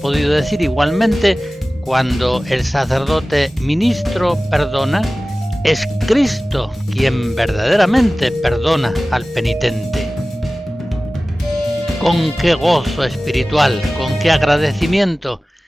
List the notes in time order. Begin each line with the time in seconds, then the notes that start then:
Already playing: C5
0.03 D#3, closed hi-hat, high conga
0.14 D#2, kick, snare, clap, closed hi-hat
0.28 high conga
0.37 D#3 D#5, open hi-hat, muted conga, high conga, low conga
0.51 D#3, closed hi-hat
0.62 D#2 D#5, kick, closed hi-hat, low conga
0.87 D#3 A#4, open hi-hat, muted conga
1.00 closed hi-hat, high conga
1.12 D#2, kick, snare, clap, closed hi-hat, muted conga
1.26 high conga
1.36 D#3 C5, open hi-hat, muted conga
1.51 closed hi-hat
1.61 D#2, kick, closed hi-hat, muted conga
1.76 high conga
1.86 D#3, open hi-hat
1.99 D#3, closed hi-hat, high conga
2.10 D#2, kick, snare, clap, closed hi-hat
2.24 high conga
2.34 D#3, open hi-hat, muted conga, high conga, low conga
2.48 D#3, closed hi-hat
2.59 D#2, kick, closed hi-hat, muted conga, low conga
2.74 D#3
2.83 D#2, open hi-hat, muted conga
2.97 D#3, closed hi-hat, high conga
3.07 D#2, kick, snare, clap, closed hi-hat
3.22 D#3, high conga
3.31 D#2, open hi-hat, muted conga
3.46 D#3, closed hi-hat
3.57 G#1, kick, closed hi-hat, muted conga
3.71 high conga
3.81 G#2 D5, open hi-hat, muted conga
3.94 G#2, closed hi-hat, high conga
4.06 G#1 C5, kick, snare, clap, closed hi-hat
4.19 high conga
4.29 G#2 D#5, open hi-hat, muted conga, high conga, low conga
4.44 G#2, closed hi-hat
4.54 G#1 D#5, kick, closed hi-hat, low conga
4.79 G#2, open hi-hat, muted conga
4.92 closed hi-hat, high conga
5.04 G#1 G5, kick, snare, clap, closed hi-hat
5.17 high conga
5.28 G#2, open hi-hat, muted conga
5.41 F5, closed hi-hat
5.52 G#1, kick, closed hi-hat, muted conga
5.67 high conga
5.77 G#2 D#5, open hi-hat, muted conga
5.90 G#2, closed hi-hat, high conga
6.01 G#1, kick, snare, clap, closed hi-hat, muted conga
6.16 high conga
6.25 G#2, open hi-hat, muted conga, high conga, low conga
6.40 G#2, closed hi-hat
6.51 G#1, kick, closed hi-hat, muted conga, low conga
6.74 G#2, open hi-hat, muted conga
6.88 closed hi-hat, high conga
6.98 G#1, kick, snare, clap, closed hi-hat, muted conga
7.03 A#4
7.13 high conga
7.23 D#2, open hi-hat
7.37 closed hi-hat
7.47 kick, closed hi-hat, muted conga
7.52 C5
7.63 high conga
7.72 D#3, open hi-hat, muted conga
7.77 A#4
7.85 D#3, closed hi-hat, high conga
7.97 D#2, kick, snare, clap, closed hi-hat
8.11 high conga
8.21 D#3, open hi-hat, muted conga, high conga, low conga
8.26 A#4
8.35 D#3, closed hi-hat
8.47 D#2, kick, closed hi-hat, muted conga, low conga
8.71 D#3, open hi-hat, muted conga
8.84 closed hi-hat, high conga
8.96 D#2 C5, kick, snare, clap, closed hi-hat, muted conga
9.11 high conga
9.20 D#3 A#4, open hi-hat
9.35 closed hi-hat
9.45 A#1 D#5, kick, closed hi-hat, muted conga
9.59 high conga
9.69 A#2, open hi-hat, muted conga
9.83 A#2, closed hi-hat, high conga
9.94 A#1, kick, snare, clap, closed hi-hat
10.07 high conga
10.17 A#2, open hi-hat, muted conga, high conga, low conga
10.30 A#2, closed hi-hat
10.43 F2, kick, snare, muted conga, low conga
10.67 A#2, high tom, muted conga
10.79 high tom, high conga
10.91 A#1, kick, mid tom, muted conga
11.05 high conga
11.14 G#1, floor tom, muted conga, low conga
11.29 floor tom
11.39 A#1 C3 G#3 A#3 D4 F4 D5 F5, kick, crash, muted conga
11.52 high conga
11.64 A#2, open hi-hat
11.77 closed hi-hat, high conga
11.88 F2 C5, kick, snare, clap, closed hi-hat
12.01 high conga
12.12 A#2, open hi-hat, muted conga, high conga, low conga
12.26 closed hi-hat
12.38 A#1 G#4, kick, closed hi-hat, low conga
12.52 A#1
12.61 A#2, open hi-hat, muted conga
12.74 closed hi-hat, high conga
12.85 F1, kick, snare, clap, closed hi-hat
13.00 high conga
13.10 G1, open hi-hat, low conga
13.15 A#4
13.24 closed hi-hat
13.34 G#1 D#4 G4 D#5, kick, closed hi-hat
13.39 C5
13.50 high conga
13.59 G#2, open hi-hat
13.73 closed hi-hat, high conga
13.84 D#2 D#5, kick, snare, clap, closed hi-hat, muted conga
13.98 high conga
14.08 G#2 D#5, open hi-hat, muted conga, high conga, low conga
14.22 closed hi-hat
14.33 G#1, kick, closed hi-hat, low conga
14.47 G#1
14.57 G#2, open hi-hat, muted conga
14.71 closed hi-hat, high conga
14.81 F1, kick, snare, clap, closed hi-hat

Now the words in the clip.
podido decir igualmente, cuando el sacerdote ministro perdona, es Cristo quien verdaderamente perdona al penitente. Con qué gozo espiritual, con qué agradecimiento